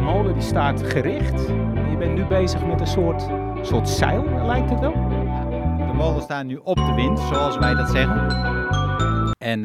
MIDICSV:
0, 0, Header, 1, 4, 480
1, 0, Start_track
1, 0, Tempo, 556070
1, 76, Time_signature, 4, 2, 24, 8
1, 8056, End_track
2, 0, Start_track
2, 0, Title_t, "Glockenspiel"
2, 0, Program_c, 0, 9
2, 5848, Note_on_c, 0, 84, 86
2, 6337, Note_off_c, 0, 84, 0
2, 6338, Note_on_c, 0, 88, 86
2, 6552, Note_off_c, 0, 88, 0
2, 6582, Note_on_c, 0, 90, 98
2, 7135, Note_off_c, 0, 90, 0
2, 7168, Note_on_c, 0, 90, 94
2, 7497, Note_off_c, 0, 90, 0
2, 7539, Note_on_c, 0, 86, 86
2, 7752, Note_off_c, 0, 86, 0
2, 7766, Note_on_c, 0, 88, 103
2, 7984, Note_off_c, 0, 88, 0
2, 8004, Note_on_c, 0, 88, 85
2, 8056, Note_off_c, 0, 88, 0
2, 8056, End_track
3, 0, Start_track
3, 0, Title_t, "Clean electric guitar"
3, 0, Program_c, 1, 27
3, 60, Note_on_c, 1, 45, 80
3, 69, Note_on_c, 1, 55, 82
3, 71, Note_on_c, 1, 60, 83
3, 75, Note_on_c, 1, 64, 93
3, 287, Note_off_c, 1, 45, 0
3, 290, Note_off_c, 1, 55, 0
3, 297, Note_on_c, 1, 45, 57
3, 300, Note_on_c, 1, 55, 55
3, 301, Note_off_c, 1, 60, 0
3, 302, Note_off_c, 1, 64, 0
3, 312, Note_on_c, 1, 60, 57
3, 313, Note_on_c, 1, 64, 62
3, 525, Note_off_c, 1, 45, 0
3, 535, Note_on_c, 1, 45, 76
3, 536, Note_off_c, 1, 55, 0
3, 537, Note_off_c, 1, 60, 0
3, 540, Note_off_c, 1, 64, 0
3, 546, Note_on_c, 1, 55, 77
3, 547, Note_on_c, 1, 60, 79
3, 550, Note_on_c, 1, 64, 75
3, 659, Note_off_c, 1, 64, 0
3, 666, Note_off_c, 1, 45, 0
3, 669, Note_on_c, 1, 64, 53
3, 671, Note_off_c, 1, 55, 0
3, 672, Note_off_c, 1, 60, 0
3, 684, Note_on_c, 1, 60, 45
3, 687, Note_on_c, 1, 55, 46
3, 896, Note_off_c, 1, 64, 0
3, 906, Note_on_c, 1, 64, 48
3, 909, Note_off_c, 1, 60, 0
3, 913, Note_off_c, 1, 55, 0
3, 919, Note_on_c, 1, 60, 49
3, 923, Note_on_c, 1, 55, 42
3, 1134, Note_off_c, 1, 64, 0
3, 1144, Note_on_c, 1, 64, 54
3, 1145, Note_off_c, 1, 60, 0
3, 1153, Note_off_c, 1, 55, 0
3, 1155, Note_on_c, 1, 60, 48
3, 1163, Note_on_c, 1, 55, 45
3, 1261, Note_off_c, 1, 55, 0
3, 1264, Note_on_c, 1, 45, 65
3, 1271, Note_off_c, 1, 64, 0
3, 1271, Note_on_c, 1, 55, 68
3, 1272, Note_off_c, 1, 60, 0
3, 1282, Note_on_c, 1, 60, 67
3, 1284, Note_on_c, 1, 64, 67
3, 1503, Note_off_c, 1, 45, 0
3, 1503, Note_off_c, 1, 55, 0
3, 1511, Note_off_c, 1, 60, 0
3, 1513, Note_on_c, 1, 45, 75
3, 1514, Note_on_c, 1, 55, 77
3, 1517, Note_off_c, 1, 64, 0
3, 1521, Note_on_c, 1, 60, 83
3, 1528, Note_on_c, 1, 64, 75
3, 1734, Note_off_c, 1, 45, 0
3, 1741, Note_off_c, 1, 55, 0
3, 1744, Note_on_c, 1, 45, 51
3, 1747, Note_off_c, 1, 60, 0
3, 1752, Note_on_c, 1, 55, 61
3, 1755, Note_off_c, 1, 64, 0
3, 1758, Note_on_c, 1, 60, 62
3, 1765, Note_on_c, 1, 64, 60
3, 1851, Note_off_c, 1, 64, 0
3, 1857, Note_off_c, 1, 60, 0
3, 1862, Note_on_c, 1, 64, 57
3, 1868, Note_on_c, 1, 60, 58
3, 1870, Note_off_c, 1, 55, 0
3, 1871, Note_off_c, 1, 45, 0
3, 1880, Note_on_c, 1, 55, 49
3, 1980, Note_off_c, 1, 55, 0
3, 1990, Note_off_c, 1, 64, 0
3, 1991, Note_off_c, 1, 60, 0
3, 1991, Note_on_c, 1, 52, 82
3, 1991, Note_on_c, 1, 55, 94
3, 1994, Note_on_c, 1, 62, 84
3, 2000, Note_on_c, 1, 66, 81
3, 2217, Note_off_c, 1, 52, 0
3, 2224, Note_off_c, 1, 55, 0
3, 2227, Note_on_c, 1, 52, 60
3, 2231, Note_off_c, 1, 62, 0
3, 2234, Note_off_c, 1, 66, 0
3, 2235, Note_on_c, 1, 55, 55
3, 2241, Note_on_c, 1, 62, 62
3, 2244, Note_on_c, 1, 66, 65
3, 2453, Note_off_c, 1, 55, 0
3, 2454, Note_off_c, 1, 52, 0
3, 2455, Note_off_c, 1, 62, 0
3, 2461, Note_off_c, 1, 66, 0
3, 2464, Note_on_c, 1, 52, 75
3, 2464, Note_on_c, 1, 55, 84
3, 2465, Note_on_c, 1, 62, 83
3, 2472, Note_on_c, 1, 66, 81
3, 2571, Note_off_c, 1, 66, 0
3, 2581, Note_on_c, 1, 66, 54
3, 2584, Note_off_c, 1, 62, 0
3, 2589, Note_off_c, 1, 55, 0
3, 2591, Note_off_c, 1, 52, 0
3, 2594, Note_on_c, 1, 62, 45
3, 2599, Note_on_c, 1, 55, 43
3, 2816, Note_off_c, 1, 66, 0
3, 2827, Note_on_c, 1, 66, 50
3, 2828, Note_off_c, 1, 62, 0
3, 2834, Note_off_c, 1, 55, 0
3, 2838, Note_on_c, 1, 62, 45
3, 2845, Note_on_c, 1, 55, 43
3, 3060, Note_off_c, 1, 66, 0
3, 3069, Note_off_c, 1, 62, 0
3, 3070, Note_on_c, 1, 66, 54
3, 3079, Note_off_c, 1, 55, 0
3, 3079, Note_on_c, 1, 62, 48
3, 3089, Note_on_c, 1, 55, 43
3, 3179, Note_off_c, 1, 55, 0
3, 3185, Note_on_c, 1, 52, 59
3, 3189, Note_off_c, 1, 62, 0
3, 3189, Note_on_c, 1, 55, 73
3, 3194, Note_off_c, 1, 66, 0
3, 3199, Note_on_c, 1, 62, 59
3, 3206, Note_on_c, 1, 66, 67
3, 3411, Note_off_c, 1, 52, 0
3, 3421, Note_off_c, 1, 55, 0
3, 3421, Note_on_c, 1, 52, 76
3, 3423, Note_off_c, 1, 62, 0
3, 3426, Note_off_c, 1, 66, 0
3, 3431, Note_on_c, 1, 55, 79
3, 3433, Note_on_c, 1, 62, 75
3, 3437, Note_on_c, 1, 66, 87
3, 3654, Note_off_c, 1, 52, 0
3, 3663, Note_off_c, 1, 55, 0
3, 3664, Note_on_c, 1, 52, 54
3, 3666, Note_off_c, 1, 62, 0
3, 3674, Note_on_c, 1, 55, 57
3, 3675, Note_off_c, 1, 66, 0
3, 3676, Note_on_c, 1, 62, 61
3, 3685, Note_on_c, 1, 66, 61
3, 3787, Note_off_c, 1, 66, 0
3, 3792, Note_off_c, 1, 52, 0
3, 3796, Note_off_c, 1, 55, 0
3, 3797, Note_on_c, 1, 66, 58
3, 3798, Note_off_c, 1, 62, 0
3, 3808, Note_on_c, 1, 62, 48
3, 3813, Note_on_c, 1, 55, 42
3, 3915, Note_on_c, 1, 48, 79
3, 3916, Note_off_c, 1, 55, 0
3, 3918, Note_off_c, 1, 66, 0
3, 3919, Note_off_c, 1, 62, 0
3, 3920, Note_on_c, 1, 52, 74
3, 3925, Note_on_c, 1, 59, 95
3, 3929, Note_on_c, 1, 62, 96
3, 4149, Note_off_c, 1, 48, 0
3, 4159, Note_off_c, 1, 52, 0
3, 4159, Note_on_c, 1, 48, 63
3, 4162, Note_off_c, 1, 59, 0
3, 4164, Note_off_c, 1, 62, 0
3, 4170, Note_on_c, 1, 52, 64
3, 4173, Note_on_c, 1, 59, 62
3, 4179, Note_on_c, 1, 62, 61
3, 4387, Note_off_c, 1, 48, 0
3, 4394, Note_off_c, 1, 52, 0
3, 4397, Note_on_c, 1, 48, 74
3, 4400, Note_off_c, 1, 59, 0
3, 4404, Note_on_c, 1, 52, 79
3, 4405, Note_off_c, 1, 62, 0
3, 4411, Note_on_c, 1, 59, 88
3, 4416, Note_on_c, 1, 62, 89
3, 4505, Note_off_c, 1, 62, 0
3, 4515, Note_off_c, 1, 59, 0
3, 4515, Note_on_c, 1, 62, 50
3, 4518, Note_off_c, 1, 48, 0
3, 4521, Note_off_c, 1, 52, 0
3, 4525, Note_on_c, 1, 59, 48
3, 4531, Note_on_c, 1, 52, 43
3, 4747, Note_off_c, 1, 62, 0
3, 4753, Note_off_c, 1, 59, 0
3, 4757, Note_on_c, 1, 62, 48
3, 4763, Note_on_c, 1, 59, 45
3, 4765, Note_off_c, 1, 52, 0
3, 4777, Note_on_c, 1, 52, 41
3, 4986, Note_off_c, 1, 62, 0
3, 4996, Note_off_c, 1, 59, 0
3, 4996, Note_on_c, 1, 62, 51
3, 5004, Note_off_c, 1, 52, 0
3, 5007, Note_on_c, 1, 59, 43
3, 5014, Note_on_c, 1, 52, 44
3, 5114, Note_off_c, 1, 52, 0
3, 5118, Note_off_c, 1, 62, 0
3, 5120, Note_on_c, 1, 48, 64
3, 5123, Note_off_c, 1, 59, 0
3, 5125, Note_on_c, 1, 52, 64
3, 5132, Note_on_c, 1, 59, 64
3, 5139, Note_on_c, 1, 62, 65
3, 5360, Note_off_c, 1, 48, 0
3, 5362, Note_off_c, 1, 52, 0
3, 5365, Note_off_c, 1, 59, 0
3, 5369, Note_off_c, 1, 62, 0
3, 5841, Note_on_c, 1, 50, 88
3, 5849, Note_on_c, 1, 66, 87
3, 5850, Note_on_c, 1, 60, 82
3, 6193, Note_on_c, 1, 71, 49
3, 6194, Note_off_c, 1, 66, 0
3, 6200, Note_off_c, 1, 50, 0
3, 6204, Note_off_c, 1, 60, 0
3, 6205, Note_on_c, 1, 66, 49
3, 6213, Note_on_c, 1, 60, 41
3, 6306, Note_off_c, 1, 60, 0
3, 6313, Note_off_c, 1, 66, 0
3, 6316, Note_off_c, 1, 71, 0
3, 6316, Note_on_c, 1, 60, 80
3, 6317, Note_on_c, 1, 50, 69
3, 6323, Note_on_c, 1, 66, 71
3, 6326, Note_on_c, 1, 71, 72
3, 6545, Note_off_c, 1, 50, 0
3, 6556, Note_on_c, 1, 50, 56
3, 6557, Note_off_c, 1, 60, 0
3, 6560, Note_off_c, 1, 66, 0
3, 6562, Note_off_c, 1, 71, 0
3, 6567, Note_on_c, 1, 60, 57
3, 6572, Note_on_c, 1, 66, 54
3, 6579, Note_on_c, 1, 71, 59
3, 6666, Note_off_c, 1, 71, 0
3, 6676, Note_on_c, 1, 71, 44
3, 6677, Note_off_c, 1, 50, 0
3, 6678, Note_off_c, 1, 66, 0
3, 6682, Note_off_c, 1, 60, 0
3, 6689, Note_on_c, 1, 66, 42
3, 6693, Note_on_c, 1, 60, 36
3, 6787, Note_off_c, 1, 60, 0
3, 6796, Note_on_c, 1, 50, 56
3, 6797, Note_off_c, 1, 66, 0
3, 6797, Note_off_c, 1, 71, 0
3, 6797, Note_on_c, 1, 60, 64
3, 6808, Note_on_c, 1, 66, 61
3, 6815, Note_on_c, 1, 71, 61
3, 6899, Note_off_c, 1, 71, 0
3, 6906, Note_off_c, 1, 66, 0
3, 6909, Note_on_c, 1, 71, 52
3, 6914, Note_off_c, 1, 60, 0
3, 6917, Note_off_c, 1, 50, 0
3, 6917, Note_on_c, 1, 66, 47
3, 6924, Note_on_c, 1, 60, 45
3, 7026, Note_off_c, 1, 60, 0
3, 7030, Note_on_c, 1, 50, 56
3, 7033, Note_off_c, 1, 66, 0
3, 7033, Note_off_c, 1, 71, 0
3, 7036, Note_on_c, 1, 60, 64
3, 7043, Note_on_c, 1, 66, 68
3, 7048, Note_on_c, 1, 71, 68
3, 7142, Note_off_c, 1, 71, 0
3, 7149, Note_off_c, 1, 66, 0
3, 7152, Note_on_c, 1, 71, 51
3, 7154, Note_off_c, 1, 50, 0
3, 7157, Note_off_c, 1, 60, 0
3, 7159, Note_on_c, 1, 66, 45
3, 7172, Note_on_c, 1, 60, 43
3, 7275, Note_off_c, 1, 71, 0
3, 7276, Note_off_c, 1, 60, 0
3, 7278, Note_off_c, 1, 66, 0
3, 7279, Note_on_c, 1, 50, 69
3, 7286, Note_on_c, 1, 60, 71
3, 7290, Note_on_c, 1, 66, 79
3, 7296, Note_on_c, 1, 71, 89
3, 7625, Note_off_c, 1, 71, 0
3, 7636, Note_on_c, 1, 71, 56
3, 7638, Note_off_c, 1, 50, 0
3, 7639, Note_off_c, 1, 66, 0
3, 7641, Note_off_c, 1, 60, 0
3, 7649, Note_on_c, 1, 66, 42
3, 7655, Note_on_c, 1, 60, 40
3, 7752, Note_on_c, 1, 45, 84
3, 7753, Note_off_c, 1, 60, 0
3, 7756, Note_off_c, 1, 71, 0
3, 7757, Note_on_c, 1, 55, 81
3, 7762, Note_off_c, 1, 66, 0
3, 7763, Note_on_c, 1, 60, 84
3, 7765, Note_on_c, 1, 64, 87
3, 8056, Note_off_c, 1, 45, 0
3, 8056, Note_off_c, 1, 55, 0
3, 8056, Note_off_c, 1, 60, 0
3, 8056, Note_off_c, 1, 64, 0
3, 8056, End_track
4, 0, Start_track
4, 0, Title_t, "Fingered electric bass"
4, 0, Program_c, 2, 33
4, 77, Note_on_c, 2, 33, 92
4, 365, Note_off_c, 2, 33, 0
4, 435, Note_on_c, 2, 31, 69
4, 1006, Note_off_c, 2, 31, 0
4, 1039, Note_on_c, 2, 36, 88
4, 1230, Note_off_c, 2, 36, 0
4, 1278, Note_on_c, 2, 33, 73
4, 1470, Note_off_c, 2, 33, 0
4, 1513, Note_on_c, 2, 30, 83
4, 1707, Note_off_c, 2, 30, 0
4, 1756, Note_on_c, 2, 28, 75
4, 1949, Note_off_c, 2, 28, 0
4, 1991, Note_on_c, 2, 28, 90
4, 2282, Note_off_c, 2, 28, 0
4, 2352, Note_on_c, 2, 30, 74
4, 2960, Note_off_c, 2, 30, 0
4, 2960, Note_on_c, 2, 33, 85
4, 3151, Note_off_c, 2, 33, 0
4, 3201, Note_on_c, 2, 31, 79
4, 3392, Note_off_c, 2, 31, 0
4, 3433, Note_on_c, 2, 30, 93
4, 3627, Note_off_c, 2, 30, 0
4, 3681, Note_on_c, 2, 28, 76
4, 3872, Note_off_c, 2, 28, 0
4, 3915, Note_on_c, 2, 36, 89
4, 4204, Note_off_c, 2, 36, 0
4, 4274, Note_on_c, 2, 35, 76
4, 4846, Note_off_c, 2, 35, 0
4, 4876, Note_on_c, 2, 40, 86
4, 5069, Note_off_c, 2, 40, 0
4, 5120, Note_on_c, 2, 36, 72
4, 5311, Note_off_c, 2, 36, 0
4, 5839, Note_on_c, 2, 38, 91
4, 6409, Note_off_c, 2, 38, 0
4, 6562, Note_on_c, 2, 38, 103
4, 6752, Note_off_c, 2, 38, 0
4, 6802, Note_on_c, 2, 35, 96
4, 6992, Note_off_c, 2, 35, 0
4, 7036, Note_on_c, 2, 35, 85
4, 7420, Note_off_c, 2, 35, 0
4, 7517, Note_on_c, 2, 31, 82
4, 7709, Note_off_c, 2, 31, 0
4, 7761, Note_on_c, 2, 33, 100
4, 8056, Note_off_c, 2, 33, 0
4, 8056, End_track
0, 0, End_of_file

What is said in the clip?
molen die staat gericht. En je bent nu bezig met een soort, soort zeil, eh, lijkt het wel? Ja, de molen staan nu op de wind, zoals wij dat zeggen. En